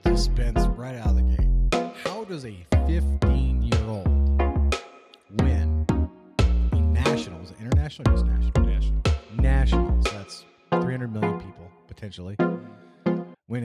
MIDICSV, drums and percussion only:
0, 0, Header, 1, 2, 480
1, 0, Start_track
1, 0, Tempo, 666667
1, 42, Time_signature, 4, 2, 24, 8
1, 9612, End_track
2, 0, Start_track
2, 0, Title_t, "Drums"
2, 1241, Note_on_c, 9, 38, 103
2, 1313, Note_off_c, 9, 38, 0
2, 1480, Note_on_c, 9, 37, 86
2, 1480, Note_on_c, 9, 38, 66
2, 1552, Note_off_c, 9, 37, 0
2, 1552, Note_off_c, 9, 38, 0
2, 1961, Note_on_c, 9, 36, 108
2, 2033, Note_off_c, 9, 36, 0
2, 2320, Note_on_c, 9, 36, 87
2, 2392, Note_off_c, 9, 36, 0
2, 2680, Note_on_c, 9, 36, 91
2, 2681, Note_on_c, 9, 38, 109
2, 2752, Note_off_c, 9, 36, 0
2, 2753, Note_off_c, 9, 38, 0
2, 3400, Note_on_c, 9, 38, 109
2, 3472, Note_off_c, 9, 38, 0
2, 3881, Note_on_c, 9, 36, 108
2, 3953, Note_off_c, 9, 36, 0
2, 4241, Note_on_c, 9, 36, 92
2, 4313, Note_off_c, 9, 36, 0
2, 4600, Note_on_c, 9, 36, 90
2, 4601, Note_on_c, 9, 38, 112
2, 4672, Note_off_c, 9, 36, 0
2, 4673, Note_off_c, 9, 38, 0
2, 5080, Note_on_c, 9, 38, 110
2, 5152, Note_off_c, 9, 38, 0
2, 5558, Note_on_c, 9, 36, 92
2, 5630, Note_off_c, 9, 36, 0
2, 5801, Note_on_c, 9, 36, 108
2, 5873, Note_off_c, 9, 36, 0
2, 6160, Note_on_c, 9, 36, 87
2, 6232, Note_off_c, 9, 36, 0
2, 6519, Note_on_c, 9, 36, 90
2, 6520, Note_on_c, 9, 38, 113
2, 6591, Note_off_c, 9, 36, 0
2, 6592, Note_off_c, 9, 38, 0
2, 7239, Note_on_c, 9, 38, 110
2, 7311, Note_off_c, 9, 38, 0
2, 9612, End_track
0, 0, End_of_file